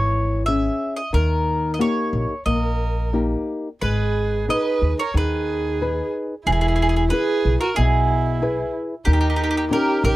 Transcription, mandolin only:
0.00 0.42 C#5 medium
0.46 0.96 E5 medium
0.96 1.12 D#5 medium
1.14 1.73 A#4 medium
1.74 1.80 D#5 medium
1.81 2.45 C#5 medium
2.46 3.10 D#5 medium
3.81 4.44 B4 medium
4.50 4.96 D#5 medium
4.99 5.14 C#5 medium
5.17 6.11 B4 medium
6.47 6.51 G#4 medium
6.52 6.60 G#4 medium
6.61 6.67 G#4 medium
6.68 6.75 G#4 soft
6.76 6.81 G#4 medium
6.82 6.88 G#4 medium
6.89 6.95 G#4 medium
6.96 7.04 G#4 medium
7.10 7.56 B4 medium
7.61 7.76 A#4 medium
7.76 8.70 G#4 medium
9.05 9.12 G4 medium
9.13 9.19 G4 medium
9.21 9.28 G4 medium
9.30 9.35 G4 soft
9.36 9.42 G4 medium
9.44 9.49 G4 medium
9.51 9.56 G4 medium
9.57 9.64 G4 medium
9.73 10.02 A#4 medium
10.05 10.16 A#4 medium

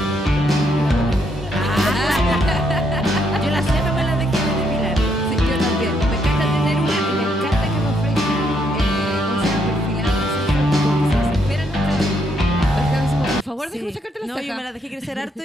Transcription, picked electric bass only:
0.00 0.23 G2 medium
0.27 0.86 D2 loud
0.91 1.11 A#1 medium
1.13 1.52 G1 medium
1.54 1.75 G1 loud
1.76 2.15 G1 medium
2.19 2.39 F2 medium
2.41 3.00 D1 medium
3.04 3.64 G1 medium
3.69 4.29 C2 medium
4.31 4.91 D1 medium
4.96 5.35 A2 medium
5.39 5.98 E2 medium
6.02 6.22 C2 medium
6.24 6.84 D2 medium
6.87 7.47 G2 medium
7.52 8.12 A1 medium
8.15 8.75 D2 loud
8.79 9.39 G2 medium
9.42 10.02 A1 medium
10.07 10.46 G2 loud
10.49 11.09 D2 medium
11.12 11.33 A#1 medium
11.34 11.73 G1 medium
11.75 11.96 G1 medium
11.97 12.37 G1 medium
12.41 12.61 F2 loud
12.62 13.22 D1 medium
13.26 13.41 G1 medium

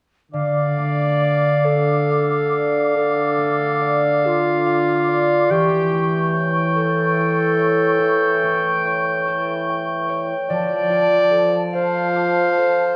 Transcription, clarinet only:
0.34 1.67 D5 medium
1.66 2.95 A4 medium
2.96 4.28 A4 medium
4.26 5.53 F4 medium
5.51 6.49 G4 medium
6.75 10.06 A4 medium
10.49 11.70 D5 medium
11.75 12.95 C5 medium

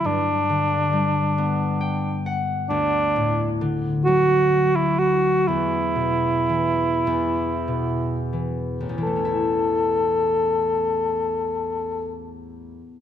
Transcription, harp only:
0.04 2.74 G2 soft
0.49 2.74 D3 soft
0.93 2.74 G3 soft
1.38 4.49 B3 soft
1.81 2.32 G5 medium
2.26 3.87 F#5 medium
2.70 5.51 D2 soft
3.16 3.64 A2 soft
3.61 5.51 D3 soft
4.07 5.51 F#3 medium
5.48 7.06 E2 soft
5.96 7.11 B2 soft
6.49 7.11 E3 soft
7.07 8.88 E2 soft
7.68 9.06 B2 soft
8.33 8.97 E3 soft
8.80 12.70 A1 soft
8.89 12.79 E2 soft
8.98 12.88 E3 soft
9.07 12.39 A3 soft
9.16 12.26 C#4 soft
9.25 12.35 E4 soft

